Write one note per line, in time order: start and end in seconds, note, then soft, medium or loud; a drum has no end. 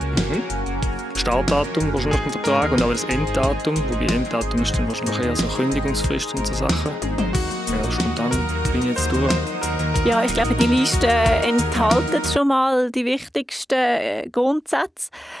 0.00 0.15 C#2 medium
0.00 0.29 A#3 medium
0.00 2.09 C#4 medium
0.00 0.29 C#4 medium
0.00 0.78 F#4 medium
0.00 2.09 F#4 medium
0.00 0.29 F#4 medium
0.00 2.09 A#4 medium
0.00 0.29 A#4 medium
0.00 2.10 G#5 medium
0.00 closed hi-hat soft
0.17 0.31 F#1 loud
0.17 snare loud
0.17 closed hi-hat medium
0.34 0.62 A#3 medium
0.34 0.62 C#4 medium
0.34 0.62 F#4 medium
0.34 0.62 A#4 loud
0.34 closed hi-hat soft
0.50 0.64 F#1 medium
0.50 closed hi-hat medium
0.66 0.80 F#1 medium
0.66 0.80 A#3 medium
0.66 0.80 C#4 medium
0.66 0.80 F#4 medium
0.66 0.80 A#4 medium
0.66 closed hi-hat soft
0.82 0.96 F#1 loud
0.82 1.10 A#3 medium
0.82 1.10 C#4 medium
0.82 1.10 F#4 medium
0.82 1.10 A#4 medium
0.82 kick loud
0.82 closed hi-hat medium
0.99 closed hi-hat soft
1.15 1.29 F#1 medium
1.15 1.27 A#3 medium
1.15 1.28 C#4 medium
1.15 1.27 F#4 medium
1.15 1.27 A#4 loud
1.15 closed hi-hat medium
1.31 1.45 F#1 medium
1.31 1.60 A#3 medium
1.31 1.60 C#4 medium
1.31 1.60 F#4 medium
1.31 1.60 A#4 medium
1.31 closed hi-hat soft
1.48 1.62 F#1 loud
1.48 snare loud
1.48 closed hi-hat medium
1.64 1.93 A#3 medium
1.64 1.93 C#4 medium
1.64 1.93 F#4 medium
1.64 1.93 A#4 medium
1.64 closed hi-hat soft
1.80 1.94 F#1 medium
1.80 closed hi-hat medium
1.97 2.11 F#1 medium
1.97 2.11 A#3 medium
1.97 2.11 C#4 medium
1.97 2.11 F#4 medium
1.97 2.11 G#4 loud
1.97 closed hi-hat soft
2.11 2.27 G#1 loud
2.11 2.42 G#3 medium
2.11 2.42 C4 medium
2.11 2.42 D#4 medium
2.11 2.46 G#4 loud
2.11 7.31 G#4 medium
2.11 2.42 G#4 medium
2.11 7.31 C5 medium
2.11 7.31 D#5 medium
2.11 4.71 C6 medium
2.11 kick loud
2.11 closed hi-hat medium
2.29 closed hi-hat soft
2.44 2.59 G#2 medium
2.44 2.58 G#3 medium
2.44 2.58 C4 medium
2.44 2.58 D#4 medium
2.44 2.58 G#4 loud
2.44 3.06 A#4 loud
2.44 closed hi-hat medium
2.62 2.76 D#2 medium
2.62 2.90 G#3 medium
2.62 2.90 C4 medium
2.62 2.90 D#4 medium
2.62 2.90 G#4 medium
2.62 closed hi-hat soft
2.78 2.92 G#1 loud
2.78 snare loud
2.78 closed hi-hat medium
2.94 3.23 G#3 medium
2.94 3.23 C4 medium
2.94 3.23 D#4 medium
2.94 3.23 G#4 loud
2.94 closed hi-hat soft
3.09 3.25 G#1 medium
3.09 6.65 G#4 medium
3.09 closed hi-hat medium
3.27 3.41 G#1 medium
3.27 3.41 G#3 medium
3.27 3.41 C4 medium
3.27 3.41 D#4 medium
3.27 3.41 G#4 medium
3.27 closed hi-hat soft
3.43 3.57 G#1 loud
3.43 3.71 G#3 medium
3.43 3.71 C4 medium
3.43 3.71 D#4 medium
3.43 3.71 G#4 medium
3.43 kick loud
3.43 closed hi-hat medium
3.60 closed hi-hat soft
3.76 3.90 G#1 medium
3.76 3.88 G#3 medium
3.76 3.88 C4 medium
3.76 3.88 D#4 medium
3.76 3.88 G#4 loud
3.76 closed hi-hat medium
3.92 4.06 G#1 medium
3.92 4.21 G#3 medium
3.92 4.21 C4 medium
3.92 4.21 D#4 medium
3.92 4.21 G#4 medium
3.92 closed hi-hat soft
4.09 4.23 G#1 loud
4.09 snare loud
4.09 closed hi-hat medium
4.25 4.54 G#3 medium
4.25 4.54 C4 medium
4.25 4.54 D#4 medium
4.25 4.54 G#4 medium
4.25 closed hi-hat soft
4.41 4.55 G#1 medium
4.41 closed hi-hat medium
4.57 4.71 G#1 medium
4.57 4.71 G#3 medium
4.57 4.71 C4 medium
4.57 4.71 D#4 medium
4.57 4.71 F#4 loud
4.57 closed hi-hat soft
4.74 4.88 G#1 loud
4.74 5.02 G#3 medium
4.74 5.02 C4 medium
4.74 5.02 D#4 medium
4.74 5.02 G#4 medium
4.74 7.32 A#5 medium
4.74 kick loud
4.74 closed hi-hat medium
4.90 closed hi-hat soft
5.06 5.20 G#2 medium
5.06 5.19 G#3 medium
5.06 5.19 C4 medium
5.06 5.19 D#4 medium
5.06 5.19 G#4 loud
5.06 closed hi-hat medium
5.23 5.37 D#2 medium
5.23 5.50 G#3 medium
5.23 5.50 C4 medium
5.23 5.50 D#4 medium
5.23 5.50 G#4 medium
5.23 closed hi-hat soft
5.39 5.53 G#1 loud
5.39 snare loud
5.39 closed hi-hat medium
5.55 5.84 G#3 medium
5.55 5.84 C4 medium
5.55 5.84 D#4 medium
5.55 5.84 G#4 loud
5.55 closed hi-hat soft
5.72 5.86 G#1 medium
5.72 closed hi-hat loud
5.88 6.02 G#1 medium
5.88 6.02 G#3 medium
5.88 6.02 C4 medium
5.88 6.02 D#4 medium
5.88 6.02 G#4 medium
5.88 closed hi-hat soft
6.04 6.18 G#1 loud
6.04 6.32 G#3 medium
6.04 6.32 C4 medium
6.04 6.32 D#4 medium
6.04 6.32 G#4 medium
6.04 kick loud
6.04 closed hi-hat medium
6.20 closed hi-hat soft
6.37 6.51 G#1 medium
6.37 6.51 G#3 medium
6.37 6.51 C4 medium
6.37 6.51 D#4 medium
6.37 6.51 A#4 medium
6.37 closed hi-hat medium
6.53 6.67 G#1 medium
6.53 6.66 G#3 medium
6.53 6.66 C4 medium
6.53 6.66 D#4 medium
6.53 6.66 G#4 medium
6.53 closed hi-hat soft
6.69 6.83 D#2 loud
6.69 6.97 G#3 medium
6.69 6.97 C4 medium
6.69 6.97 D#4 medium
6.69 6.97 G#4 medium
6.69 snare loud
6.69 closed hi-hat medium
6.86 closed hi-hat soft
7.02 7.16 G#1 medium
7.02 7.14 G#3 medium
7.02 7.14 C4 medium
7.02 7.14 D#4 medium
7.02 7.14 G#4 loud
7.02 closed hi-hat medium
7.02 high tom medium
7.18 7.32 G#1 medium
7.18 7.31 G#3 loud
7.18 7.31 C4 medium
7.18 7.31 D#4 medium
7.18 7.31 C5 loud
7.18 closed hi-hat soft
7.18 mid tom medium
7.33 7.49 D#2 loud
7.33 7.42 D#3 medium
7.33 7.63 F#3 medium
7.33 7.63 A#3 medium
7.33 7.63 D#4 medium
7.33 7.95 F#4 loud
7.33 7.95 F#4 medium
7.33 7.63 F#4 medium
7.33 12.38 A#4 medium
7.33 12.38 D#5 medium
7.33 12.38 F#5 medium
7.33 12.38 D#6 medium
7.33 kick loud
7.33 closed hi-hat medium
7.33 crash loud
7.33 shaker soft
7.51 7.66 F#3 medium
7.51 closed hi-hat soft
7.51 shaker soft
7.67 7.81 D#1 loud
7.67 7.80 F#3 loud
7.67 7.83 A#3 medium
7.67 7.80 A#3 medium
7.67 7.80 D#4 medium
7.67 7.80 F#4 loud
7.67 closed hi-hat loud
7.67 shaker medium
7.83 7.97 A#1 medium
7.83 8.11 F#3 medium
7.83 8.11 A#3 medium
7.83 7.90 D#4 medium
7.83 8.11 D#4 medium
7.83 8.11 F#4 medium
7.83 closed hi-hat soft
7.83 shaker soft
7.98 8.14 D#2 loud
7.98 8.33 F#4 medium
7.98 8.07 F#4 medium
7.98 snare loud
7.98 closed hi-hat medium
7.98 shaker soft
8.16 8.32 D#3 loud
8.16 8.45 F#3 loud
8.16 8.45 A#3 medium
8.16 8.45 D#4 medium
8.16 8.45 F#4 loud
8.16 closed hi-hat soft
8.16 shaker soft
8.31 8.46 D#2 loud
8.31 8.39 F#3 medium
8.31 8.99 A#4 medium
8.31 8.99 A#4 loud
8.31 kick medium
8.31 closed hi-hat loud
8.31 shaker medium
8.49 8.63 D#2 medium
8.49 8.63 F#3 medium
8.49 8.60 A#3 medium
8.49 8.63 A#3 medium
8.49 8.63 D#4 medium
8.49 8.63 F#4 medium
8.49 closed hi-hat soft
8.49 shaker soft
8.65 8.79 D#2 loud
8.65 8.93 F#3 medium
8.65 8.93 A#3 medium
8.65 8.77 D#4 loud
8.65 8.93 D#4 medium
8.65 8.93 F#4 medium
8.65 kick loud
8.65 closed hi-hat medium
8.65 shaker soft
8.81 8.93 F#4 medium
8.81 closed hi-hat soft
8.81 shaker soft
8.96 9.12 D#2 medium
8.96 9.05 D#3 medium
8.96 9.12 F#3 medium
8.96 9.12 A#3 medium
8.96 9.12 D#4 medium
8.96 9.12 G#4 medium
8.96 9.27 C5 medium
8.96 9.28 C5 loud
8.96 closed hi-hat loud
8.96 shaker medium
9.14 9.28 D#2 medium
9.14 9.21 F#3 medium
9.14 9.26 F#3 medium
9.14 9.26 A#3 medium
9.14 9.26 D#4 medium
9.14 9.26 F#4 medium
9.14 closed hi-hat soft
9.14 shaker soft
9.29 9.44 D#2 loud
9.29 9.58 F#3 medium
9.29 9.58 A#3 medium
9.29 9.37 A#3 medium
9.29 9.58 D#4 medium
9.29 9.58 F#4 medium
9.29 9.36 C5 loud
9.29 9.43 C5 loud
9.29 snare loud
9.29 closed hi-hat medium
9.29 shaker soft
9.47 9.62 D#4 loud
9.47 closed hi-hat soft
9.47 shaker soft
9.61 9.77 D#2 medium
9.61 9.75 F#3 medium
9.61 9.75 A#3 medium
9.61 9.75 D#4 medium
9.61 9.78 F#4 medium
9.61 9.75 F#4 loud
9.61 9.93 A#4 medium
9.61 closed hi-hat loud
9.61 shaker medium
9.79 9.93 D#2 medium
9.79 9.94 D#3 medium
9.79 9.92 F#3 loud
9.79 9.92 A#3 medium
9.79 9.92 D#4 medium
9.79 9.92 A#4 loud
9.79 closed hi-hat soft
9.79 shaker soft
9.94 10.09 D#2 loud
9.94 10.02 D#3 medium
9.94 10.24 F#3 medium
9.94 10.24 D#4 medium
9.94 10.24 F#4 medium
9.94 10.58 A#4 loud
9.94 kick loud
9.94 closed hi-hat medium
9.94 shaker soft
10.12 10.27 F#3 medium
10.12 closed hi-hat soft
10.12 shaker soft
10.28 10.42 D#1 loud
10.28 10.41 F#3 loud
10.28 10.41 A#3 medium
10.28 10.44 A#3 medium
10.28 10.41 D#4 medium
10.28 10.41 F#4 loud
10.28 closed hi-hat loud
10.28 shaker medium
10.44 10.58 A#1 medium
10.44 10.72 F#3 medium
10.44 10.72 A#3 medium
10.44 10.72 D#4 medium
10.44 10.51 D#4 medium
10.44 10.72 F#4 medium
10.44 closed hi-hat soft
10.44 shaker soft
10.59 10.75 D#2 loud
10.59 10.68 F#4 medium
10.59 10.90 A#4 loud
10.59 10.90 A#4 medium
10.59 snare loud
10.59 closed hi-hat medium
10.59 shaker soft
10.77 10.93 D#3 loud
10.77 11.06 F#3 medium
10.77 11.06 A#3 medium
10.77 11.06 D#4 medium
10.77 11.06 F#4 loud
10.77 closed hi-hat soft
10.77 shaker soft
10.92 11.07 D#2 loud
10.92 11.00 F#3 medium
10.92 11.26 F#4 medium
10.92 kick loud
10.92 closed hi-hat loud
10.92 shaker medium
11.10 11.24 D#2 medium
11.10 11.24 F#3 medium
11.10 11.24 A#3 medium
11.10 11.21 A#3 medium
11.10 11.24 D#4 medium
11.10 11.24 F#4 medium
11.10 closed hi-hat soft
11.10 shaker soft
11.24 11.40 D#2 loud
11.24 11.54 F#3 medium
11.24 11.54 A#3 medium
11.24 11.54 D#4 medium
11.24 11.37 D#4 loud
11.24 11.54 F#4 medium
11.24 11.89 A#4 loud
11.24 11.88 A#4 loud
11.24 kick loud
11.24 closed hi-hat medium
11.24 shaker soft
11.42 11.54 F#4 medium
11.42 closed hi-hat soft
11.42 shaker soft
11.59 11.73 D#2 loud
11.59 11.65 D#3 medium
11.59 11.72 F#3 medium
11.59 11.72 A#3 medium
11.59 11.72 D#4 medium
11.59 11.72 G#4 medium
11.59 closed hi-hat loud
11.59 shaker medium
11.75 11.89 D#2 medium
11.75 11.87 F#3 medium
11.75 11.82 F#3 medium
11.75 11.87 A#3 medium
11.75 11.87 D#4 medium
11.75 11.87 F#4 medium
11.75 closed hi-hat soft
11.75 shaker soft
11.90 12.05 D#2 loud
11.90 11.98 A#3 medium
11.90 12.19 F#4 medium
11.90 12.36 A#4 loud
11.90 snare loud
11.90 closed hi-hat medium
11.90 shaker soft
12.07 12.23 D#4 loud
12.07 closed hi-hat soft
12.07 shaker soft
12.24 12.38 D#2 medium
12.24 12.36 F#3 medium
12.24 12.36 A#3 medium
12.24 12.36 D#4 medium
12.24 12.36 F#4 loud
12.24 12.38 F#4 medium
12.24 closed hi-hat loud
12.24 shaker medium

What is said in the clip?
Mhm. Startdatum wahrscheinlich beim Vertrag und auch das Enddatum, wobei Enddatum ist dann wahrscheinlich eher so Kündigungsfrist und so Sachen. Ja, spontan bin ich jetzt durch. Ja, ich glaube, die Liste enthält schon mal die wichtigsten äh, Grundsätze.